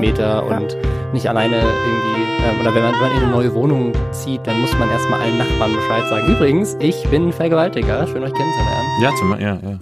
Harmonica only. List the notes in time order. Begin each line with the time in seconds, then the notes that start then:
1.38 A#4
1.64 C5
2.15 A#4
2.67 C5
2.93 C5
4.49 A#4
4.73 C5
5.25 A#4
5.76 C5
6.02 E5
8.35 A#5
9.13 C6